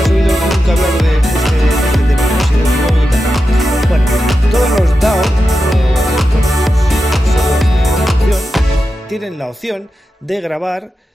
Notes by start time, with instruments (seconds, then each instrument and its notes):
Already playing: detuned saw bass C#2, string section C#3 C#4 E4 G#4
0.05 steel-string acoustic guitar E3 G#3 C#4 E4, kick
0.29 detuned saw bass C#2, supersaw synth E4 G#4 C#5, open hi-hat
0.40 detuned saw bass C#2, steel-string acoustic guitar E3 G#3 C#4 E4, supersaw synth E4 G#4 B4
0.53 kick, clap
0.64 steel-string acoustic guitar E3 G#3 C#4 E4
0.76 detuned saw bass C#2, supersaw synth E4 G#4 C#5, open hi-hat
1.00 detuned saw bass B1, string section A3 B3 D4, supersaw synth B3 D4 F#4 D5, kick
1.23 steel-string acoustic guitar A3 B3 D4 F#4, open hi-hat
1.35 detuned saw bass B1, supersaw synth B3 D4 F#4 A4 E5
1.47 kick, clap
1.58 steel-string acoustic guitar A3 B3 D4 F#4
1.71 open hi-hat
1.82 detuned saw bass B1, supersaw synth B3 D4 F#4 A4 D5
1.94 steel-string acoustic guitar A3 B3 D4 F#4, kick
2.18 detuned saw bass B1, supersaw synth B3 D4 F#4 A4 D5, open hi-hat
2.29 detuned saw bass B1, steel-string acoustic guitar A3 B3 D4 F#4, supersaw synth B3 D4 F#4 A4 C#5
2.41 kick, clap
2.53 steel-string acoustic guitar A3 B3 D4 G#4
2.65 detuned saw bass B1, supersaw synth B3 D4 F#4 A4 D5, open hi-hat
2.89 detuned saw bass B1, supersaw synth B3 D4 F#4 D5, kick
3.12 steel-string acoustic guitar A3 B3 D4 F#4, open hi-hat
3.24 detuned saw bass B1, supersaw synth B3 D4 F#4 A4 E5
3.36 kick, clap
3.47 steel-string acoustic guitar A3 B3 D4 F#4
3.60 clap, open hi-hat
3.71 detuned saw bass B1, supersaw synth B3 D4 F#4 A4 D5
3.83 steel-string acoustic guitar A3 B3 D4 F#4, kick
4.07 detuned saw bass B1, supersaw synth B3 D4 F#4 A4 D5, open hi-hat
4.18 detuned saw bass B1, steel-string acoustic guitar A3 B3 D4 F#4, supersaw synth B3 D4 F#4 A4 C#5
4.30 kick, clap
4.42 steel-string acoustic guitar A3 B3 D4 G#4
4.54 detuned saw bass B1, supersaw synth B3 D4 F#4 A4 D5, open hi-hat
4.78 detuned saw bass D2, string section D3 D4 F#4 A4, supersaw synth F#4 A4 D5, kick
5.01 steel-string acoustic guitar F#3 A3 D4 F#4, open hi-hat
5.13 detuned saw bass D2, supersaw synth F#4 A4 E5
5.25 kick, clap
5.36 steel-string acoustic guitar F#3 A3 D4 F#4
5.49 open hi-hat
5.60 detuned saw bass D2, supersaw synth F#4 A4 D5
5.71 steel-string acoustic guitar F#3 A3 D4 F#4, kick
5.96 detuned saw bass D2, supersaw synth F#4 A4 D5, open hi-hat
6.07 detuned saw bass D2, steel-string acoustic guitar F#3 A3 D4 F#4, supersaw synth F#4 A4 B4
6.19 kick, clap
6.31 steel-string acoustic guitar F#3 A3 D4 A4
6.43 detuned saw bass D2, supersaw synth F#4 A4 D5, open hi-hat
6.67 detuned saw bass D2, supersaw synth F#4 D5, kick
6.90 steel-string acoustic guitar F#3 A3 D4 F#4, open hi-hat
7.02 detuned saw bass D2, supersaw synth F#4 A4 E5
7.14 kick, clap
7.25 steel-string acoustic guitar F#3 A3 D4 F#4
7.38 clap, open hi-hat
7.49 detuned saw bass D2, supersaw synth F#4 A4 D5
7.61 steel-string acoustic guitar F#3 A3 D4 F#4, kick
7.85 detuned saw bass D2, supersaw synth F#4 A4 B4, open hi-hat
7.96 detuned saw bass D2, steel-string acoustic guitar F#3 A3 D4 F#4, supersaw synth F#4 A4 E5
8.08 detuned saw bass D2, supersaw synth B4, kick, clap
8.20 steel-string acoustic guitar F#3 A3 D4 A4
8.32 open hi-hat
8.54 detuned saw bass A1, string section A2 A3 E4 C#5, steel-string acoustic guitar A3 C#4 E4 A4, supersaw synth E4 A4 C#5, kick, clap, floor tom